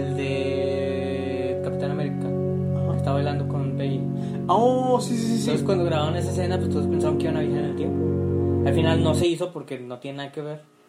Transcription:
0.00 9.24 F#2 medium
0.00 9.24 C#3 medium
0.00 2.91 F#4 medium
0.00 6.69 C#5 medium
0.00 2.92 F#5 medium
2.92 9.24 A#3 medium
3.70 9.24 F4 medium
4.61 9.24 A#4 medium

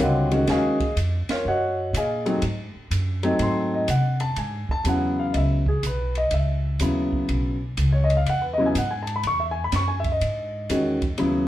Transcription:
0.00 0.47 C#2 medium
0.00 0.29 D3 medium
0.00 0.29 G3 medium
0.00 0.29 C4 medium
0.00 0.29 F4 medium
0.00 0.32 F#4 medium
0.00 0.46 C#5 medium
0.00 0.47 D#5 medium
0.00 0.46 F#5 medium
0.31 0.46 D#3 medium
0.31 0.47 G#3 medium
0.31 0.47 C#4 medium
0.31 0.48 F#4 medium
0.31 ride soft
0.47 0.95 D#2 medium
0.47 0.77 D#3 medium
0.47 0.77 G#3 medium
0.47 0.77 C#4 medium
0.47 0.78 F#4 medium
0.47 0.95 G#4 medium
0.47 0.95 D#5 medium
0.47 0.95 F5 medium
0.47 0.94 G#5 loud
0.47 snare soft
0.47 ride medium
0.80 kick medium
0.80 ride soft
0.96 1.27 F2 medium
0.96 hi-hat pedal soft
0.96 ride medium
1.29 1.45 F4 medium
1.29 1.46 A#4 medium
1.29 1.46 C#5 medium
1.29 1.45 F5 medium
1.29 muted upright bass stroke soft
1.29 snare soft
1.29 ride medium
1.45 1.92 F#2 medium
1.45 1.92 F#4 medium
1.45 1.92 C#5 medium
1.45 1.92 D#5 medium
1.45 1.92 F#5 medium
1.93 2.41 A#2 medium
1.93 2.41 G#5 medium
1.93 hi-hat pedal medium
1.93 ride medium
1.98 2.41 G#4 medium
1.98 2.41 D#5 medium
1.98 2.41 F5 medium
2.26 2.41 F#3 medium
2.26 2.41 A3 medium
2.26 2.41 C4 medium
2.26 2.41 D#4 medium
2.26 ride soft
2.42 2.72 G#2 medium
2.42 ride medium
2.75 muted upright bass stroke soft
2.90 3.38 F#2 medium
2.90 hi-hat pedal soft
2.90 ride medium
3.23 3.85 F#3 medium
3.23 3.85 A3 medium
3.23 3.85 C4 medium
3.23 3.86 D#4 medium
3.23 ride soft
3.39 3.87 G#2 medium
3.39 3.73 C6 medium
3.39 ride medium
3.74 3.89 D#5 medium
3.88 4.35 C3 medium
3.88 4.21 F#5 medium
3.88 hi-hat pedal medium
3.88 ride medium
4.20 4.36 A5 loud
4.20 ride soft
4.36 4.67 G#2 medium
4.36 4.69 G#5 medium
4.36 ride medium
4.69 4.86 A5 loud
4.69 muted upright bass stroke soft
4.69 kick soft
4.84 5.32 E2 medium
4.84 5.60 C#3 medium
4.84 5.60 F#3 soft
4.84 5.61 B3 soft
4.84 5.61 E4 medium
4.84 hi-hat pedal medium
4.84 ride medium
4.89 5.19 F#5 medium
5.20 5.34 F5 medium
5.33 5.81 C#2 medium
5.33 5.36 D#5 soft
5.33 ride medium
5.37 5.67 E5 medium
5.66 5.83 G#4 medium
5.66 kick medium
5.83 6.30 B1 medium
5.83 6.16 B4 medium
5.83 hi-hat pedal soft
5.83 ride medium
6.15 6.32 D#5 medium
6.15 ride soft
6.31 6.78 C#2 medium
6.31 7.26 E5 medium
6.31 ride medium
6.79 7.27 D#2 medium
6.79 7.55 C#3 medium
6.79 7.55 F#3 medium
6.79 7.55 B3 soft
6.79 7.56 E4 medium
6.79 hi-hat pedal medium
6.79 ride medium
7.13 kick soft
7.29 7.76 B1 medium
7.29 ride soft
7.77 8.25 C#2 medium
7.77 hi-hat pedal medium
7.77 ride medium
7.92 8.09 C#5 medium
8.04 8.15 D#5 medium
8.10 ride soft
8.17 8.25 F5 medium
8.26 8.73 E2 medium
8.26 8.44 F#5 loud
8.26 ride medium
8.42 8.58 B4 medium
8.54 8.64 D#5 medium
8.58 8.73 C#3 medium
8.58 8.73 F#3 medium
8.58 8.74 B3 medium
8.58 8.74 E4 medium
8.66 8.74 G#5 medium
8.75 9.22 G#2 medium
8.75 8.92 F#5 medium
8.75 hi-hat pedal medium
8.75 ride medium
8.91 9.07 G#5 medium
9.03 9.13 A5 medium
9.07 ride soft
9.16 9.23 B5 medium
9.23 9.71 E2 medium
9.23 9.41 C#6 loud
9.23 ride medium
9.40 9.55 E5 medium
9.51 9.61 G#5 medium
9.64 9.72 B5 medium
9.72 10.20 F#2 medium
9.72 9.90 C#6 medium
9.72 snare soft
9.72 hi-hat pedal medium
9.72 ride medium
9.88 10.04 G#5 medium
10.00 10.10 E5 medium
10.04 kick soft
10.04 ride soft
10.12 10.81 D#5 medium
10.21 10.68 G#2 medium
10.21 ride medium
10.70 11.17 E2 medium
10.70 10.99 D#3 medium
10.70 10.99 G#3 medium
10.70 10.99 C#4 medium
10.70 11.00 F#4 medium
10.70 hi-hat pedal soft
10.70 ride medium
11.02 kick soft
11.02 ride soft
11.18 11.47 D#2 medium
11.18 11.47 C#3 medium
11.18 11.47 F#3 medium
11.18 11.47 B3 medium
11.18 11.47 E4 medium
11.18 ride soft

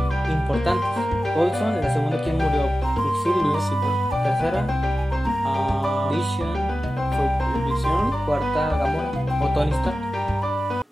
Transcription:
0.00 0.63 C2 loud
0.00 0.11 D6 loud
0.10 0.22 G3 loud
0.10 0.22 G4 medium
0.10 0.23 G5 medium
0.10 0.25 B5 medium
0.24 0.48 G3 medium
0.24 0.48 G4 medium
0.24 0.48 G5 medium
0.53 0.77 A#3 medium
0.53 0.77 A#4 medium
0.53 0.77 C5 medium
0.67 1.08 G2 loud
0.67 0.94 C6 loud
0.82 0.94 G3 medium
0.82 0.94 G4 medium
0.82 0.94 G5 medium
0.96 1.20 A#3 medium
0.96 1.20 A#4 medium
0.96 1.20 C5 medium
0.96 1.24 A#5 loud
1.11 1.77 G2 loud
1.23 1.48 G3 loud
1.23 1.48 G4 loud
1.23 1.39 G5 loud
1.23 1.49 G5 medium
1.38 2.24 F5 medium
1.52 1.76 B3 medium
1.52 1.77 B4 medium
1.52 1.77 D5 medium
1.82 2.22 B2 medium
1.82 2.06 G3 medium
1.82 2.06 G4 medium
1.82 2.06 G5 medium
2.11 2.34 B3 medium
2.11 2.35 B4 medium
2.11 2.35 D5 medium
2.25 2.91 C2 loud
2.25 2.31 D#5 medium
2.39 2.51 G3 medium
2.39 2.51 G4 loud
2.39 2.79 G5 loud
2.39 2.52 G5 loud
2.53 2.77 G3 medium
2.53 2.77 G4 medium
2.53 2.77 G5 medium
2.82 2.94 C4 medium
2.82 2.94 C5 medium
2.82 2.96 A#5 loud
2.82 2.94 C6 medium
2.96 3.36 G2 loud
2.96 3.20 A#3 medium
2.96 3.20 A#4 medium
2.96 3.20 A#5 medium
2.96 3.24 C6 loud
3.25 3.49 G3 medium
3.25 3.49 G4 medium
3.25 3.49 G5 medium
3.25 3.56 C6 loud
3.40 4.06 G2 loud
3.53 3.77 D4 medium
3.53 3.77 D5 medium
3.53 3.69 A#5 loud
3.53 3.78 D6 medium
3.68 4.12 B5 loud
3.82 4.06 B3 medium
3.82 4.06 B4 medium
3.82 4.06 B5 medium
4.11 4.38 B2 medium
4.11 4.23 D4 medium
4.11 4.23 D5 medium
4.11 4.54 G5 loud
4.11 4.24 D6 medium
4.24 4.37 G3 medium
4.24 4.37 G4 medium
4.24 4.37 G5 medium
4.39 4.53 D2 medium
4.39 4.63 B3 medium
4.39 4.63 B4 medium
4.39 4.64 B5 medium
4.53 5.20 C2 loud
4.53 4.60 F5 loud
4.68 4.80 C4 medium
4.68 4.80 C5 medium
4.68 4.95 G5 loud
4.68 4.81 C6 medium
4.83 5.06 G3 loud
4.83 5.07 G4 medium
4.83 5.07 G5 medium
4.97 5.03 G#5 medium
5.10 5.24 C4 medium
5.10 5.24 C5 medium
5.10 5.16 A#5 loud
5.10 5.24 C6 medium
5.24 5.65 G2 medium
5.24 5.50 A#3 medium
5.24 5.50 A#4 medium
5.24 5.78 A#5 loud
5.24 5.50 A#5 medium
5.54 5.78 G3 medium
5.54 5.78 G4 medium
5.54 5.78 G5 medium
5.68 6.35 G2 loud
5.83 6.07 D4 medium
5.83 6.07 D5 medium
5.83 6.52 B5 medium
5.83 6.07 D6 medium
6.12 6.36 B3 medium
6.12 6.36 B4 medium
6.12 6.36 B5 medium
6.40 6.80 D2 medium
6.40 6.52 D4 medium
6.40 6.53 D5 medium
6.40 6.52 D6 medium
6.54 6.66 G3 medium
6.54 6.67 G4 medium
6.54 6.67 G5 medium
6.69 6.93 B3 medium
6.69 6.93 B4 medium
6.69 6.93 B5 medium
6.83 7.50 C2 loud
6.83 6.89 D#5 medium
6.97 7.09 C4 medium
6.97 7.09 C5 medium
6.97 7.41 G5 loud
6.97 7.09 C6 medium
7.12 7.35 G3 medium
7.12 7.36 G4 medium
7.12 7.36 G5 medium
7.40 7.52 C4 medium
7.40 7.52 C5 medium
7.40 7.69 A#5 loud
7.40 7.52 C6 medium
7.54 7.95 C2 loud
7.54 7.78 A#3 medium
7.54 7.78 A#4 medium
7.54 7.78 A#5 medium
7.70 7.76 C6 loud
7.83 8.07 G3 medium
7.83 8.07 G4 medium
7.83 8.08 G5 medium
7.83 8.15 C6 loud
7.99 8.65 G1 loud
8.12 8.36 D4 medium
8.12 8.36 D5 medium
8.12 8.29 A#5 loud
8.12 8.36 D6 medium
8.28 8.70 B5 loud
8.41 8.65 B3 medium
8.41 8.65 B4 medium
8.41 8.65 B5 medium
8.70 9.10 D2 medium
8.70 8.82 D4 medium
8.70 8.82 D5 medium
8.70 9.10 G5 loud
8.70 8.82 D6 medium
8.85 8.97 G3 medium
8.85 8.97 G4 medium
8.85 8.97 G5 medium
8.98 9.22 B3 medium
8.98 9.22 B4 medium
8.98 9.22 B5 medium
9.13 9.79 C2 loud
9.13 9.21 F5 loud
9.27 9.39 C4 medium
9.27 9.39 C5 medium
9.27 9.55 G5 loud
9.27 9.40 C6 medium
9.42 9.65 G3 medium
9.42 9.65 G4 medium
9.42 9.65 G5 medium
9.58 9.64 G#5 loud
9.71 9.82 C4 medium
9.71 9.83 C5 medium
9.71 9.98 A#5 loud
9.71 9.83 C6 medium
9.84 10.25 G2 medium
9.84 10.08 A#3 medium
9.84 10.08 A#4 medium
9.84 10.08 A#5 medium
10.00 10.43 A#5 loud
10.13 10.37 G3 medium
10.13 10.37 G4 medium
10.13 10.37 G5 medium
10.28 10.82 G2 loud
10.42 10.66 D4 medium
10.42 10.66 D5 medium
10.42 10.82 B5 loud
10.42 10.66 D6 medium
10.70 10.82 B3 medium
10.70 10.82 B4 medium
10.70 10.82 B5 medium

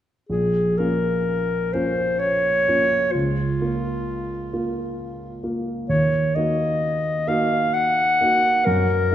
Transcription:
0.29 0.77 A#1 soft
0.29 0.79 G#4 soft
0.77 1.70 A#3 soft
0.77 1.70 C#4 soft
0.77 1.70 F4 soft
0.77 1.74 A#4 soft
1.73 2.63 A#3 soft
1.73 2.63 C#4 soft
1.73 2.63 F4 soft
1.73 2.21 C5 soft
2.19 3.13 C#5 medium
2.68 3.10 A#3 soft
2.68 3.11 C#4 soft
2.68 3.11 F4 soft
3.12 3.60 C#2 soft
3.12 5.42 F4 soft
3.62 4.49 A#3 soft
3.62 4.49 F4 soft
4.53 5.40 A#3 soft
4.53 5.40 F4 soft
5.43 5.86 A#3 soft
5.43 5.86 F4 soft
5.89 6.35 D#2 soft
5.89 6.37 C#5 medium
6.36 7.25 A#3 soft
6.36 7.25 D#4 soft
6.36 7.25 F#4 soft
6.36 7.29 D#5 medium
7.27 8.16 A#3 soft
7.27 8.17 D#4 soft
7.27 8.17 F#4 soft
7.27 7.75 F5 medium
7.74 8.67 F#5 medium
8.21 8.63 A#3 soft
8.21 8.63 D#4 soft
8.21 8.63 F#4 soft
8.65 9.11 F#2 soft
8.65 9.15 A#4 medium
9.11 9.15 A#3 soft

